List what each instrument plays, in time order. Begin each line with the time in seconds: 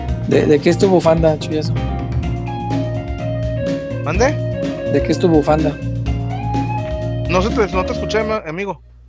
0.07 fretless electric bass A#1, reed electric piano C3 F3 A#3 D#4, muted clean electric guitar stroke, kick, closed hi-hat
0.22 muted clean electric guitar stroke, snare
0.32 fretless electric bass A#1, clean electric guitar G#3 C4 D#4 G4, reed electric piano C5, closed hi-hat
0.46 muted clean electric guitar stroke
0.55 reed electric piano C3 F3 A#3 C4 A#4, muted fretless electric bass stroke, snare, closed hi-hat
0.69 fretless electric bass A#1, clean electric guitar C4 D#4 G4
0.80 muted clean electric guitar stroke, snare, closed hi-hat
0.93 muted fretless electric bass stroke, muted clean electric guitar stroke
1.04 fretless electric bass G#1, reed electric piano C3 F3 A#3 D4, clean electric guitar G#3 C4 D#4 G4, closed hi-hat
1.17 muted fretless electric bass stroke, muted clean electric guitar stroke, kick
1.27 fretless electric bass G#1, closed hi-hat
1.40 reed electric piano C3 F3 A#3 D#4, muted clean electric guitar stroke
1.52 closed hi-hat
1.65 fretless electric bass A#1, muted clean electric guitar stroke
1.76 fretless electric bass C2, clean electric guitar G#3 C4 D#4 G4, snare
1.88 reed electric piano C3 F3 A#3 F4, clean electric guitar C4 D#4 G4, high tom
1.99 fretless electric bass A#1, muted clean electric guitar stroke, mid tom
2.12 muted clean electric guitar stroke, floor tom
2.23 fretless electric bass A#1, reed electric piano D#3 G#3 C#4 F4, lead electric guitar F5, kick, closed hi-hat
2.36 closed hi-hat
2.47 lead electric guitar G#5, closed hi-hat
2.60 fretless electric bass A#1, closed hi-hat
2.70 reed electric piano D#3 G#3 C#4 F4, lead electric guitar D#5, snare, closed hi-hat
2.83 closed hi-hat
2.94 fretless electric bass G#1, lead electric guitar F5, closed hi-hat
3.08 kick, closed hi-hat
3.18 fretless electric bass A#1, reed electric piano D#3 G#3 C#4 D#4, lead electric guitar D#5, closed hi-hat
3.43 kick, snare, closed hi-hat
3.56 fretless electric bass F2, lead electric guitar C#5
3.65 reed electric piano D#3 G#3 C#4 D#4, snare, closed hi-hat
3.80 closed hi-hat
3.90 fretless electric bass A#2, lead electric guitar C5, closed hi-hat
4.04 closed hi-hat
4.14 fretless electric bass A#1, reed electric piano D#3 G#3 C#4 F4, lead electric guitar D#5, kick, closed hi-hat
4.28 snare, closed hi-hat
4.39 closed hi-hat
4.51 fretless electric bass F2, lead electric guitar C#5, closed hi-hat
4.61 reed electric piano D#3 G#3 C#4 F4, snare, closed hi-hat
4.66 lead electric guitar C#5
4.71 lead electric guitar D#5, closed hi-hat
4.75 lead electric guitar C#5, muted fretless electric bass stroke
4.86 fretless electric bass A#2, closed hi-hat
4.99 lead electric guitar C5, kick, closed hi-hat
5.09 fretless electric bass A#2, reed electric piano D#3 G#3 C#4 F4, closed hi-hat
5.34 muted fretless electric bass stroke, kick, closed hi-hat
5.48 fretless electric bass C#2
5.57 reed electric piano D#3 G#3 C#4 D#4, snare, closed hi-hat
5.72 closed hi-hat
5.81 fretless electric bass A#1, closed hi-hat
5.95 closed hi-hat
6.05 fretless electric bass A#1, reed electric piano D#3 G#3 C#4 G#4, lead electric guitar F5, kick, closed hi-hat
6.20 closed hi-hat
6.30 lead electric guitar G#5, closed hi-hat
6.43 fretless electric bass A#1, closed hi-hat
6.54 reed electric piano D#3 G#3 C#4 F4, snare, closed hi-hat
6.67 closed hi-hat
6.77 fretless electric bass G#1, lead electric guitar D#5, closed hi-hat
6.91 kick, closed hi-hat
7.00 fretless electric bass A#1, reed electric piano D#3 G#3 C#4 F4, closed hi-hat
7.25 kick, closed hi-hat
7.37 fretless electric bass C#2, lead electric guitar F5
7.48 reed electric piano D#3 G#3 C#4 D#4, snare, closed hi-hat
7.63 closed hi-hat
7.73 fretless electric bass D#2, reed electric piano D#3 G#3 C#4 F4, lead electric guitar D#5, kick, closed hi-hat
7.80 lead electric guitar C#5
7.86 lead electric guitar D#5, closed hi-hat
7.96 fretless electric bass D#2, closed hi-hat
8.09 closed hi-hat
8.20 closed hi-hat
8.33 fretless electric bass A#1, lead electric guitar C#5, closed hi-hat